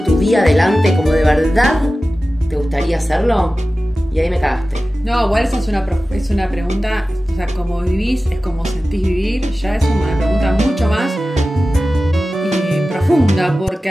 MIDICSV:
0, 0, Header, 1, 7, 480
1, 0, Start_track
1, 0, Key_signature, 2, "minor"
1, 0, Tempo, 388601
1, 101, Time_signature, 5, 2, 24, 8
1, 16904, End_track
2, 0, Start_track
2, 0, Title_t, "Soprano saxophone"
2, 0, Program_c, 0, 64
2, 590, Note_on_c, 0, 76, 93
2, 833, Note_on_c, 0, 81, 109
2, 852, Note_off_c, 0, 76, 0
2, 1053, Note_off_c, 0, 81, 0
2, 1060, Note_on_c, 0, 78, 95
2, 1281, Note_off_c, 0, 78, 0
2, 1308, Note_on_c, 0, 74, 93
2, 1748, Note_off_c, 0, 74, 0
2, 12149, Note_on_c, 0, 69, 97
2, 12583, Note_off_c, 0, 69, 0
2, 12617, Note_on_c, 0, 76, 91
2, 13056, Note_off_c, 0, 76, 0
2, 13093, Note_on_c, 0, 74, 84
2, 13565, Note_on_c, 0, 73, 89
2, 13584, Note_off_c, 0, 74, 0
2, 13798, Note_on_c, 0, 71, 83
2, 13816, Note_off_c, 0, 73, 0
2, 14048, Note_on_c, 0, 69, 91
2, 14067, Note_off_c, 0, 71, 0
2, 14511, Note_off_c, 0, 69, 0
2, 14518, Note_on_c, 0, 71, 95
2, 14961, Note_off_c, 0, 71, 0
2, 14981, Note_on_c, 0, 73, 92
2, 15231, Note_on_c, 0, 74, 110
2, 15250, Note_off_c, 0, 73, 0
2, 15951, Note_on_c, 0, 69, 85
2, 15970, Note_off_c, 0, 74, 0
2, 16176, Note_off_c, 0, 69, 0
2, 16184, Note_on_c, 0, 69, 76
2, 16420, Note_on_c, 0, 71, 74
2, 16438, Note_off_c, 0, 69, 0
2, 16779, Note_off_c, 0, 71, 0
2, 16904, End_track
3, 0, Start_track
3, 0, Title_t, "Tine electric piano"
3, 0, Program_c, 1, 4
3, 96, Note_on_c, 1, 66, 91
3, 235, Note_off_c, 1, 66, 0
3, 339, Note_on_c, 1, 64, 73
3, 477, Note_off_c, 1, 64, 0
3, 582, Note_on_c, 1, 62, 83
3, 719, Note_off_c, 1, 62, 0
3, 821, Note_on_c, 1, 62, 81
3, 957, Note_off_c, 1, 62, 0
3, 1064, Note_on_c, 1, 59, 82
3, 1200, Note_off_c, 1, 59, 0
3, 1304, Note_on_c, 1, 64, 73
3, 1440, Note_off_c, 1, 64, 0
3, 1543, Note_on_c, 1, 62, 85
3, 1678, Note_off_c, 1, 62, 0
3, 1783, Note_on_c, 1, 64, 82
3, 1919, Note_off_c, 1, 64, 0
3, 2024, Note_on_c, 1, 66, 83
3, 2159, Note_off_c, 1, 66, 0
3, 2261, Note_on_c, 1, 62, 80
3, 2397, Note_off_c, 1, 62, 0
3, 2497, Note_on_c, 1, 64, 63
3, 2634, Note_off_c, 1, 64, 0
3, 2740, Note_on_c, 1, 61, 45
3, 2877, Note_off_c, 1, 61, 0
3, 2977, Note_on_c, 1, 64, 57
3, 3115, Note_off_c, 1, 64, 0
3, 3214, Note_on_c, 1, 61, 56
3, 3353, Note_off_c, 1, 61, 0
3, 3454, Note_on_c, 1, 64, 57
3, 3593, Note_off_c, 1, 64, 0
3, 3695, Note_on_c, 1, 64, 46
3, 3834, Note_off_c, 1, 64, 0
3, 3944, Note_on_c, 1, 67, 57
3, 4081, Note_off_c, 1, 67, 0
3, 4181, Note_on_c, 1, 64, 64
3, 4318, Note_off_c, 1, 64, 0
3, 4413, Note_on_c, 1, 66, 60
3, 4553, Note_off_c, 1, 66, 0
3, 4660, Note_on_c, 1, 66, 57
3, 4799, Note_off_c, 1, 66, 0
3, 4896, Note_on_c, 1, 64, 70
3, 5036, Note_off_c, 1, 64, 0
3, 5139, Note_on_c, 1, 66, 46
3, 5278, Note_off_c, 1, 66, 0
3, 5376, Note_on_c, 1, 66, 58
3, 5516, Note_off_c, 1, 66, 0
3, 5614, Note_on_c, 1, 64, 54
3, 5756, Note_off_c, 1, 64, 0
3, 5865, Note_on_c, 1, 66, 65
3, 6003, Note_off_c, 1, 66, 0
3, 6105, Note_on_c, 1, 62, 52
3, 6244, Note_off_c, 1, 62, 0
3, 6347, Note_on_c, 1, 64, 60
3, 6486, Note_off_c, 1, 64, 0
3, 6591, Note_on_c, 1, 62, 59
3, 6728, Note_off_c, 1, 62, 0
3, 6827, Note_on_c, 1, 64, 67
3, 6966, Note_off_c, 1, 64, 0
3, 7069, Note_on_c, 1, 62, 50
3, 7208, Note_off_c, 1, 62, 0
3, 7314, Note_on_c, 1, 64, 72
3, 7452, Note_off_c, 1, 64, 0
3, 7551, Note_on_c, 1, 61, 58
3, 7690, Note_off_c, 1, 61, 0
3, 7794, Note_on_c, 1, 64, 58
3, 7932, Note_off_c, 1, 64, 0
3, 8034, Note_on_c, 1, 61, 62
3, 8172, Note_off_c, 1, 61, 0
3, 8279, Note_on_c, 1, 64, 66
3, 8416, Note_off_c, 1, 64, 0
3, 8522, Note_on_c, 1, 64, 55
3, 8659, Note_off_c, 1, 64, 0
3, 8757, Note_on_c, 1, 66, 58
3, 8896, Note_off_c, 1, 66, 0
3, 9000, Note_on_c, 1, 64, 64
3, 9138, Note_off_c, 1, 64, 0
3, 9238, Note_on_c, 1, 66, 60
3, 9376, Note_off_c, 1, 66, 0
3, 9472, Note_on_c, 1, 66, 50
3, 9613, Note_off_c, 1, 66, 0
3, 9722, Note_on_c, 1, 64, 67
3, 9860, Note_off_c, 1, 64, 0
3, 9969, Note_on_c, 1, 66, 53
3, 10105, Note_off_c, 1, 66, 0
3, 10204, Note_on_c, 1, 66, 62
3, 10342, Note_off_c, 1, 66, 0
3, 10447, Note_on_c, 1, 64, 62
3, 10584, Note_off_c, 1, 64, 0
3, 10685, Note_on_c, 1, 66, 68
3, 10823, Note_off_c, 1, 66, 0
3, 10925, Note_on_c, 1, 62, 60
3, 11063, Note_off_c, 1, 62, 0
3, 11168, Note_on_c, 1, 64, 63
3, 11305, Note_off_c, 1, 64, 0
3, 11405, Note_on_c, 1, 62, 61
3, 11542, Note_off_c, 1, 62, 0
3, 11648, Note_on_c, 1, 64, 63
3, 11785, Note_off_c, 1, 64, 0
3, 11888, Note_on_c, 1, 62, 58
3, 12024, Note_off_c, 1, 62, 0
3, 12125, Note_on_c, 1, 62, 88
3, 12262, Note_off_c, 1, 62, 0
3, 12365, Note_on_c, 1, 66, 71
3, 12502, Note_off_c, 1, 66, 0
3, 12607, Note_on_c, 1, 62, 76
3, 12743, Note_off_c, 1, 62, 0
3, 12851, Note_on_c, 1, 61, 80
3, 12986, Note_off_c, 1, 61, 0
3, 13087, Note_on_c, 1, 62, 72
3, 13223, Note_off_c, 1, 62, 0
3, 13321, Note_on_c, 1, 64, 62
3, 13458, Note_off_c, 1, 64, 0
3, 13558, Note_on_c, 1, 66, 74
3, 13696, Note_off_c, 1, 66, 0
3, 13801, Note_on_c, 1, 64, 76
3, 13938, Note_off_c, 1, 64, 0
3, 14039, Note_on_c, 1, 62, 78
3, 14176, Note_off_c, 1, 62, 0
3, 14268, Note_on_c, 1, 59, 63
3, 14407, Note_off_c, 1, 59, 0
3, 14507, Note_on_c, 1, 61, 89
3, 14647, Note_off_c, 1, 61, 0
3, 14759, Note_on_c, 1, 62, 75
3, 14895, Note_off_c, 1, 62, 0
3, 14994, Note_on_c, 1, 64, 75
3, 15131, Note_off_c, 1, 64, 0
3, 15228, Note_on_c, 1, 66, 82
3, 15366, Note_off_c, 1, 66, 0
3, 15459, Note_on_c, 1, 64, 78
3, 15599, Note_off_c, 1, 64, 0
3, 15701, Note_on_c, 1, 66, 67
3, 15840, Note_off_c, 1, 66, 0
3, 15937, Note_on_c, 1, 66, 72
3, 16077, Note_off_c, 1, 66, 0
3, 16176, Note_on_c, 1, 64, 70
3, 16315, Note_off_c, 1, 64, 0
3, 16422, Note_on_c, 1, 62, 86
3, 16559, Note_off_c, 1, 62, 0
3, 16658, Note_on_c, 1, 64, 75
3, 16796, Note_off_c, 1, 64, 0
3, 16904, End_track
4, 0, Start_track
4, 0, Title_t, "Tine electric piano"
4, 0, Program_c, 2, 4
4, 104, Note_on_c, 2, 59, 83
4, 109, Note_on_c, 2, 62, 74
4, 115, Note_on_c, 2, 69, 85
4, 2213, Note_off_c, 2, 59, 0
4, 2215, Note_off_c, 2, 62, 0
4, 2219, Note_off_c, 2, 69, 0
4, 2262, Note_on_c, 2, 59, 51
4, 2263, Note_on_c, 2, 62, 50
4, 2265, Note_on_c, 2, 69, 59
4, 2498, Note_off_c, 2, 59, 0
4, 2499, Note_off_c, 2, 62, 0
4, 2500, Note_off_c, 2, 69, 0
4, 16904, End_track
5, 0, Start_track
5, 0, Title_t, "Clean electric guitar"
5, 0, Program_c, 3, 27
5, 12132, Note_on_c, 3, 49, 76
5, 12574, Note_off_c, 3, 49, 0
5, 12597, Note_on_c, 3, 57, 83
5, 13045, Note_off_c, 3, 57, 0
5, 13081, Note_on_c, 3, 54, 75
5, 13526, Note_off_c, 3, 54, 0
5, 13557, Note_on_c, 3, 54, 79
5, 13804, Note_off_c, 3, 54, 0
5, 13804, Note_on_c, 3, 50, 74
5, 14032, Note_on_c, 3, 49, 63
5, 14040, Note_off_c, 3, 50, 0
5, 14512, Note_off_c, 3, 49, 0
5, 14519, Note_on_c, 3, 50, 75
5, 14961, Note_off_c, 3, 50, 0
5, 15001, Note_on_c, 3, 54, 70
5, 15219, Note_off_c, 3, 54, 0
5, 15247, Note_on_c, 3, 54, 71
5, 15954, Note_off_c, 3, 54, 0
5, 15954, Note_on_c, 3, 50, 70
5, 16188, Note_off_c, 3, 50, 0
5, 16189, Note_on_c, 3, 49, 70
5, 16420, Note_off_c, 3, 49, 0
5, 16420, Note_on_c, 3, 50, 57
5, 16779, Note_off_c, 3, 50, 0
5, 16904, End_track
6, 0, Start_track
6, 0, Title_t, "Sub bass"
6, 0, Program_c, 4, 38
6, 106, Note_on_c, 4, 30, 127
6, 297, Note_off_c, 4, 30, 0
6, 583, Note_on_c, 4, 42, 108
6, 774, Note_off_c, 4, 42, 0
6, 933, Note_on_c, 4, 42, 79
6, 1224, Note_off_c, 4, 42, 0
6, 1300, Note_on_c, 4, 30, 98
6, 1685, Note_off_c, 4, 30, 0
6, 1779, Note_on_c, 4, 30, 92
6, 2067, Note_off_c, 4, 30, 0
6, 2141, Note_on_c, 4, 31, 103
6, 2332, Note_off_c, 4, 31, 0
6, 2501, Note_on_c, 4, 33, 76
6, 4856, Note_off_c, 4, 33, 0
6, 4904, Note_on_c, 4, 31, 77
6, 7264, Note_off_c, 4, 31, 0
6, 7311, Note_on_c, 4, 30, 78
6, 9672, Note_off_c, 4, 30, 0
6, 9721, Note_on_c, 4, 30, 78
6, 12076, Note_off_c, 4, 30, 0
6, 12122, Note_on_c, 4, 38, 104
6, 12316, Note_off_c, 4, 38, 0
6, 12483, Note_on_c, 4, 33, 94
6, 13158, Note_off_c, 4, 33, 0
6, 13324, Note_on_c, 4, 38, 96
6, 13515, Note_off_c, 4, 38, 0
6, 14032, Note_on_c, 4, 38, 97
6, 14130, Note_off_c, 4, 38, 0
6, 14273, Note_on_c, 4, 42, 88
6, 14371, Note_off_c, 4, 42, 0
6, 14394, Note_on_c, 4, 33, 81
6, 14516, Note_on_c, 4, 38, 105
6, 14535, Note_off_c, 4, 33, 0
6, 14804, Note_off_c, 4, 38, 0
6, 14868, Note_on_c, 4, 40, 86
6, 15062, Note_off_c, 4, 40, 0
6, 15699, Note_on_c, 4, 50, 87
6, 15895, Note_off_c, 4, 50, 0
6, 16062, Note_on_c, 4, 42, 82
6, 16160, Note_off_c, 4, 42, 0
6, 16300, Note_on_c, 4, 42, 91
6, 16494, Note_off_c, 4, 42, 0
6, 16661, Note_on_c, 4, 50, 93
6, 16757, Note_off_c, 4, 50, 0
6, 16904, End_track
7, 0, Start_track
7, 0, Title_t, "Drums"
7, 99, Note_on_c, 9, 82, 52
7, 103, Note_on_c, 9, 36, 107
7, 103, Note_on_c, 9, 42, 86
7, 222, Note_off_c, 9, 82, 0
7, 226, Note_off_c, 9, 36, 0
7, 226, Note_off_c, 9, 42, 0
7, 339, Note_on_c, 9, 82, 19
7, 341, Note_on_c, 9, 42, 61
7, 462, Note_off_c, 9, 82, 0
7, 464, Note_off_c, 9, 42, 0
7, 579, Note_on_c, 9, 36, 93
7, 579, Note_on_c, 9, 42, 80
7, 702, Note_off_c, 9, 42, 0
7, 703, Note_off_c, 9, 36, 0
7, 824, Note_on_c, 9, 42, 56
7, 824, Note_on_c, 9, 82, 19
7, 947, Note_off_c, 9, 42, 0
7, 948, Note_off_c, 9, 82, 0
7, 1055, Note_on_c, 9, 38, 110
7, 1055, Note_on_c, 9, 42, 88
7, 1179, Note_off_c, 9, 38, 0
7, 1179, Note_off_c, 9, 42, 0
7, 1298, Note_on_c, 9, 36, 78
7, 1298, Note_on_c, 9, 42, 65
7, 1303, Note_on_c, 9, 82, 44
7, 1422, Note_off_c, 9, 36, 0
7, 1422, Note_off_c, 9, 42, 0
7, 1426, Note_off_c, 9, 82, 0
7, 1536, Note_on_c, 9, 42, 79
7, 1537, Note_on_c, 9, 36, 94
7, 1659, Note_off_c, 9, 42, 0
7, 1661, Note_off_c, 9, 36, 0
7, 1776, Note_on_c, 9, 42, 67
7, 1781, Note_on_c, 9, 82, 19
7, 1900, Note_off_c, 9, 42, 0
7, 1905, Note_off_c, 9, 82, 0
7, 2020, Note_on_c, 9, 38, 104
7, 2020, Note_on_c, 9, 42, 71
7, 2020, Note_on_c, 9, 82, 18
7, 2143, Note_off_c, 9, 38, 0
7, 2143, Note_off_c, 9, 42, 0
7, 2144, Note_off_c, 9, 82, 0
7, 2262, Note_on_c, 9, 42, 60
7, 2385, Note_off_c, 9, 42, 0
7, 2499, Note_on_c, 9, 36, 86
7, 2500, Note_on_c, 9, 42, 65
7, 2622, Note_off_c, 9, 36, 0
7, 2624, Note_off_c, 9, 42, 0
7, 2735, Note_on_c, 9, 42, 46
7, 2737, Note_on_c, 9, 36, 53
7, 2859, Note_off_c, 9, 42, 0
7, 2861, Note_off_c, 9, 36, 0
7, 2976, Note_on_c, 9, 42, 62
7, 2979, Note_on_c, 9, 36, 74
7, 3099, Note_off_c, 9, 42, 0
7, 3102, Note_off_c, 9, 36, 0
7, 3218, Note_on_c, 9, 42, 44
7, 3342, Note_off_c, 9, 42, 0
7, 3458, Note_on_c, 9, 37, 92
7, 3458, Note_on_c, 9, 42, 64
7, 3582, Note_off_c, 9, 37, 0
7, 3582, Note_off_c, 9, 42, 0
7, 3702, Note_on_c, 9, 42, 46
7, 3825, Note_off_c, 9, 42, 0
7, 3942, Note_on_c, 9, 42, 51
7, 4065, Note_off_c, 9, 42, 0
7, 4177, Note_on_c, 9, 36, 55
7, 4178, Note_on_c, 9, 42, 46
7, 4301, Note_off_c, 9, 36, 0
7, 4301, Note_off_c, 9, 42, 0
7, 4414, Note_on_c, 9, 37, 70
7, 4414, Note_on_c, 9, 42, 60
7, 4538, Note_off_c, 9, 37, 0
7, 4538, Note_off_c, 9, 42, 0
7, 4656, Note_on_c, 9, 42, 45
7, 4780, Note_off_c, 9, 42, 0
7, 4897, Note_on_c, 9, 42, 60
7, 4900, Note_on_c, 9, 36, 78
7, 5021, Note_off_c, 9, 42, 0
7, 5023, Note_off_c, 9, 36, 0
7, 5140, Note_on_c, 9, 36, 61
7, 5140, Note_on_c, 9, 42, 43
7, 5263, Note_off_c, 9, 42, 0
7, 5264, Note_off_c, 9, 36, 0
7, 5376, Note_on_c, 9, 42, 61
7, 5380, Note_on_c, 9, 36, 71
7, 5500, Note_off_c, 9, 42, 0
7, 5504, Note_off_c, 9, 36, 0
7, 5620, Note_on_c, 9, 42, 46
7, 5744, Note_off_c, 9, 42, 0
7, 5866, Note_on_c, 9, 37, 89
7, 5866, Note_on_c, 9, 42, 67
7, 5989, Note_off_c, 9, 37, 0
7, 5989, Note_off_c, 9, 42, 0
7, 6101, Note_on_c, 9, 42, 50
7, 6225, Note_off_c, 9, 42, 0
7, 6343, Note_on_c, 9, 42, 67
7, 6467, Note_off_c, 9, 42, 0
7, 6587, Note_on_c, 9, 42, 52
7, 6588, Note_on_c, 9, 36, 50
7, 6710, Note_off_c, 9, 42, 0
7, 6711, Note_off_c, 9, 36, 0
7, 6825, Note_on_c, 9, 37, 86
7, 6825, Note_on_c, 9, 42, 60
7, 6949, Note_off_c, 9, 37, 0
7, 6949, Note_off_c, 9, 42, 0
7, 7072, Note_on_c, 9, 42, 47
7, 7195, Note_off_c, 9, 42, 0
7, 7307, Note_on_c, 9, 42, 65
7, 7310, Note_on_c, 9, 36, 85
7, 7430, Note_off_c, 9, 42, 0
7, 7434, Note_off_c, 9, 36, 0
7, 7546, Note_on_c, 9, 42, 51
7, 7550, Note_on_c, 9, 36, 53
7, 7670, Note_off_c, 9, 42, 0
7, 7673, Note_off_c, 9, 36, 0
7, 7786, Note_on_c, 9, 42, 59
7, 7790, Note_on_c, 9, 36, 75
7, 7909, Note_off_c, 9, 42, 0
7, 7914, Note_off_c, 9, 36, 0
7, 8029, Note_on_c, 9, 42, 39
7, 8152, Note_off_c, 9, 42, 0
7, 8271, Note_on_c, 9, 37, 94
7, 8271, Note_on_c, 9, 42, 64
7, 8395, Note_off_c, 9, 37, 0
7, 8395, Note_off_c, 9, 42, 0
7, 8515, Note_on_c, 9, 42, 43
7, 8638, Note_off_c, 9, 42, 0
7, 8751, Note_on_c, 9, 42, 50
7, 8875, Note_off_c, 9, 42, 0
7, 8996, Note_on_c, 9, 36, 51
7, 8996, Note_on_c, 9, 42, 47
7, 9119, Note_off_c, 9, 42, 0
7, 9120, Note_off_c, 9, 36, 0
7, 9236, Note_on_c, 9, 37, 83
7, 9236, Note_on_c, 9, 42, 57
7, 9359, Note_off_c, 9, 37, 0
7, 9359, Note_off_c, 9, 42, 0
7, 9474, Note_on_c, 9, 42, 46
7, 9597, Note_off_c, 9, 42, 0
7, 9714, Note_on_c, 9, 42, 64
7, 9718, Note_on_c, 9, 36, 86
7, 9837, Note_off_c, 9, 42, 0
7, 9842, Note_off_c, 9, 36, 0
7, 9955, Note_on_c, 9, 42, 43
7, 10078, Note_off_c, 9, 42, 0
7, 10197, Note_on_c, 9, 42, 60
7, 10199, Note_on_c, 9, 36, 80
7, 10320, Note_off_c, 9, 42, 0
7, 10323, Note_off_c, 9, 36, 0
7, 10438, Note_on_c, 9, 42, 47
7, 10562, Note_off_c, 9, 42, 0
7, 10680, Note_on_c, 9, 38, 88
7, 10680, Note_on_c, 9, 42, 75
7, 10803, Note_off_c, 9, 38, 0
7, 10803, Note_off_c, 9, 42, 0
7, 10920, Note_on_c, 9, 42, 50
7, 10921, Note_on_c, 9, 36, 63
7, 11043, Note_off_c, 9, 42, 0
7, 11044, Note_off_c, 9, 36, 0
7, 11157, Note_on_c, 9, 38, 23
7, 11157, Note_on_c, 9, 42, 67
7, 11161, Note_on_c, 9, 36, 81
7, 11280, Note_off_c, 9, 38, 0
7, 11280, Note_off_c, 9, 42, 0
7, 11284, Note_off_c, 9, 36, 0
7, 11401, Note_on_c, 9, 42, 53
7, 11524, Note_off_c, 9, 42, 0
7, 11639, Note_on_c, 9, 38, 78
7, 11639, Note_on_c, 9, 42, 60
7, 11762, Note_off_c, 9, 38, 0
7, 11762, Note_off_c, 9, 42, 0
7, 11882, Note_on_c, 9, 42, 50
7, 12005, Note_off_c, 9, 42, 0
7, 12116, Note_on_c, 9, 49, 84
7, 12116, Note_on_c, 9, 82, 38
7, 12120, Note_on_c, 9, 36, 91
7, 12240, Note_off_c, 9, 49, 0
7, 12240, Note_off_c, 9, 82, 0
7, 12243, Note_off_c, 9, 36, 0
7, 12360, Note_on_c, 9, 36, 76
7, 12362, Note_on_c, 9, 42, 56
7, 12484, Note_off_c, 9, 36, 0
7, 12485, Note_off_c, 9, 42, 0
7, 12601, Note_on_c, 9, 38, 28
7, 12601, Note_on_c, 9, 42, 73
7, 12724, Note_off_c, 9, 38, 0
7, 12724, Note_off_c, 9, 42, 0
7, 12837, Note_on_c, 9, 82, 14
7, 12841, Note_on_c, 9, 42, 53
7, 12961, Note_off_c, 9, 82, 0
7, 12965, Note_off_c, 9, 42, 0
7, 13080, Note_on_c, 9, 38, 108
7, 13080, Note_on_c, 9, 42, 84
7, 13203, Note_off_c, 9, 38, 0
7, 13203, Note_off_c, 9, 42, 0
7, 13312, Note_on_c, 9, 82, 38
7, 13320, Note_on_c, 9, 42, 56
7, 13435, Note_off_c, 9, 82, 0
7, 13444, Note_off_c, 9, 42, 0
7, 13557, Note_on_c, 9, 42, 76
7, 13681, Note_off_c, 9, 42, 0
7, 13796, Note_on_c, 9, 42, 56
7, 13919, Note_off_c, 9, 42, 0
7, 14038, Note_on_c, 9, 38, 88
7, 14038, Note_on_c, 9, 42, 76
7, 14161, Note_off_c, 9, 38, 0
7, 14161, Note_off_c, 9, 42, 0
7, 14276, Note_on_c, 9, 42, 68
7, 14400, Note_off_c, 9, 42, 0
7, 14505, Note_on_c, 9, 82, 65
7, 14510, Note_on_c, 9, 42, 91
7, 14511, Note_on_c, 9, 36, 106
7, 14628, Note_off_c, 9, 82, 0
7, 14634, Note_off_c, 9, 42, 0
7, 14635, Note_off_c, 9, 36, 0
7, 14750, Note_on_c, 9, 36, 74
7, 14752, Note_on_c, 9, 42, 66
7, 14874, Note_off_c, 9, 36, 0
7, 14876, Note_off_c, 9, 42, 0
7, 14988, Note_on_c, 9, 42, 77
7, 15111, Note_off_c, 9, 42, 0
7, 15221, Note_on_c, 9, 82, 19
7, 15228, Note_on_c, 9, 42, 59
7, 15345, Note_off_c, 9, 82, 0
7, 15352, Note_off_c, 9, 42, 0
7, 15461, Note_on_c, 9, 38, 105
7, 15461, Note_on_c, 9, 42, 92
7, 15584, Note_off_c, 9, 38, 0
7, 15584, Note_off_c, 9, 42, 0
7, 15698, Note_on_c, 9, 82, 44
7, 15700, Note_on_c, 9, 42, 61
7, 15822, Note_off_c, 9, 82, 0
7, 15823, Note_off_c, 9, 42, 0
7, 15939, Note_on_c, 9, 38, 31
7, 15939, Note_on_c, 9, 42, 64
7, 16062, Note_off_c, 9, 38, 0
7, 16062, Note_off_c, 9, 42, 0
7, 16175, Note_on_c, 9, 42, 57
7, 16298, Note_off_c, 9, 42, 0
7, 16405, Note_on_c, 9, 38, 101
7, 16405, Note_on_c, 9, 42, 75
7, 16528, Note_off_c, 9, 38, 0
7, 16528, Note_off_c, 9, 42, 0
7, 16647, Note_on_c, 9, 42, 53
7, 16771, Note_off_c, 9, 42, 0
7, 16904, End_track
0, 0, End_of_file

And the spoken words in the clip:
tu día adelante como de verdad te gustaría hacerlo? Y ahí me cagaste. No, igual esa es una, es una pregunta, o sea, como vivís, es como sentís vivir, ya es una pregunta mucho más y profunda, porque